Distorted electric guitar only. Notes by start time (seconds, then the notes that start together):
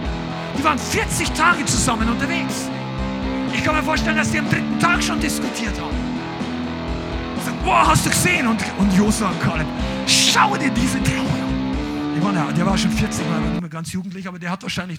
0.03 E2 B2 E3
0.28 B2 E3
0.53 E2 B2 E3
0.78 B2 E3
1.27 B2 E3
1.50 E2 B2 E3
1.99 C3 G3 C4
2.23 G3 C4
2.48 C3 G3 C4
2.72 G3 C4
3.22 G3 C4
3.46 C3 G3 C4
3.96 D3 A3 D4
4.20 A3 D4
4.45 D3 A3 D4
4.70 A3 D4
5.17 A3 D4
5.42 D3 A3 D4
5.91 E2 B2 E3
6.15 B2 E3
6.39 E2 B2 E3
6.63 B2 E3
7.11 B2 E3
7.36 E2 B2 E3
7.84 E2 B2 E3
8.09 B2 E3
8.34 E2 B2 E3
8.59 B2 E3
9.07 B2 E3
9.31 E2 B2 E3
9.79 C3 G3 C4
10.05 G3 C4
10.29 C3 G3 C4
10.53 G3 C4
11.01 G3 C4
11.26 C3 G3 C4
11.74 D3 A3 D4
11.97 A3 D4
12.22 D3 A3 D4
12.46 A3 D4
12.95 A3 D4
13.18 D3 A3 D4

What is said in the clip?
Die waren 40 Tage zusammen unterwegs. Ich kann mir vorstellen, dass die am dritten Tag schon diskutiert haben. Sagen, wow, hast du gesehen? Und, und Josua und Kaleb, schau dir diese Traue an. War, der war schon 40, mal war nicht mehr ganz jugendlich, aber der hat wahrscheinlich